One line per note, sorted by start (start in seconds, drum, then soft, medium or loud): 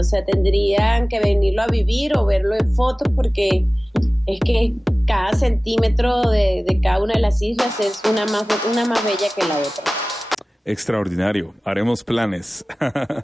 0.32 kick loud
0.78 kick loud
1.23 kick loud
1.69 kick loud
2.14 kick loud
2.60 kick loud
3.05 kick loud
3.51 kick loud
3.96 kick loud
4.42 kick loud
4.87 kick loud
5.32 kick loud
5.78 kick loud
6.23 kick loud
6.69 kick loud
7.14 kick loud
7.60 kick loud
7.60 clap soft
7.60 closed hi-hat medium
7.71 closed hi-hat medium
7.82 open hi-hat loud
7.94 closed hi-hat medium
8.05 kick loud
8.05 clap medium
8.05 closed hi-hat medium
8.17 closed hi-hat medium
8.28 open hi-hat loud
8.39 closed hi-hat medium
8.50 kick loud
8.50 clap medium
8.50 closed hi-hat medium
8.62 closed hi-hat medium
8.73 open hi-hat loud
8.85 closed hi-hat medium
8.96 kick loud
8.96 clap medium
8.96 closed hi-hat medium
9.08 closed hi-hat medium
9.19 open hi-hat loud
9.30 closed hi-hat medium
9.41 kick loud
9.41 clap medium
9.41 closed hi-hat medium
9.53 closed hi-hat medium
9.64 open hi-hat loud
9.76 closed hi-hat medium
9.87 kick loud
9.87 clap medium
9.87 closed hi-hat medium
9.98 closed hi-hat medium
10.10 open hi-hat loud
10.21 closed hi-hat medium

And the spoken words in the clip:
O sea, tendrían que venirlo a vivir o verlo en fotos porque es que cada centímetro de, cada una de las islas es una más, una más bella que la otra. Extraordinario, haremos planes.